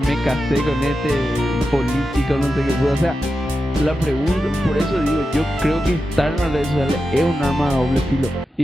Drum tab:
HH |xxxxxxxx|xxxxxxxx|xxxxxxxx|xxxxxxxx|
SD |--o---o-|--o---o-|--o---o-|--o---o-|
BD |o-----o-|o-----o-|o-----o-|o-----o-|